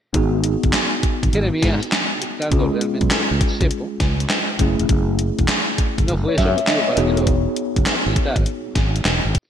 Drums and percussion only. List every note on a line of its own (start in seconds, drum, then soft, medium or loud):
0.14 kick loud
0.14 closed hi-hat medium
0.44 closed hi-hat medium
0.63 kick medium
0.63 closed hi-hat soft
0.73 snare loud
0.73 clap medium
0.73 closed hi-hat medium
1.03 kick loud
1.03 closed hi-hat medium
1.23 kick loud
1.23 closed hi-hat medium
1.33 closed hi-hat medium
1.62 kick medium
1.62 snare medium
1.62 closed hi-hat medium
1.83 closed hi-hat medium
1.92 snare loud
1.92 clap medium
1.92 closed hi-hat medium
2.22 closed hi-hat medium
2.42 closed hi-hat soft
2.52 kick loud
2.52 closed hi-hat medium
2.81 closed hi-hat medium
3.01 kick medium
3.01 closed hi-hat soft
3.11 snare loud
3.11 clap medium
3.11 closed hi-hat medium
3.41 kick loud
3.41 closed hi-hat medium
3.61 kick loud
3.61 closed hi-hat medium
3.71 closed hi-hat medium
4.00 kick medium
4.00 snare medium
4.00 closed hi-hat medium
4.20 closed hi-hat medium
4.30 snare loud
4.30 clap medium
4.30 closed hi-hat medium
4.59 kick loud
4.59 closed hi-hat medium
4.79 closed hi-hat soft
4.89 kick loud
4.89 closed hi-hat medium
5.19 closed hi-hat medium
5.39 kick medium
5.39 closed hi-hat soft
5.48 snare loud
5.48 clap medium
5.48 closed hi-hat medium
5.78 kick medium
5.78 closed hi-hat medium
5.98 kick medium
5.98 closed hi-hat medium
6.08 closed hi-hat medium
6.38 kick medium
6.38 snare medium
6.38 closed hi-hat medium
6.58 closed hi-hat medium
6.67 snare medium
6.67 clap medium
6.67 closed hi-hat medium
6.97 closed hi-hat medium
7.17 closed hi-hat medium
7.27 kick loud
7.27 closed hi-hat medium
7.56 closed hi-hat medium
7.76 kick medium
7.76 closed hi-hat medium
7.86 snare loud
7.86 clap medium
7.86 closed hi-hat medium
8.16 kick loud
8.16 closed hi-hat medium
8.36 kick loud
8.36 closed hi-hat medium
8.46 closed hi-hat medium
8.75 kick medium
8.75 snare medium
8.75 closed hi-hat medium
8.96 closed hi-hat medium
9.05 snare loud
9.05 clap medium
9.05 closed hi-hat medium
9.35 kick loud
9.35 closed hi-hat medium